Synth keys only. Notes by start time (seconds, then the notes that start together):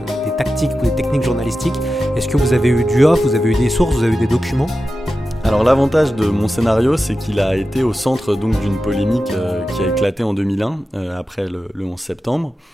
Already playing: G#3 C4 D#4 G4 C5
2.36 C4 F4
2.41 G#4
3.54 A#5
3.73 G#5
3.92 A#5
4.12 G#5
4.49 G#5
4.69 F5
4.88 D#5
5.44 G#3 C4 F4
5.49 C5
8.50 G#3 D#4 G4
8.55 B4
8.62 C5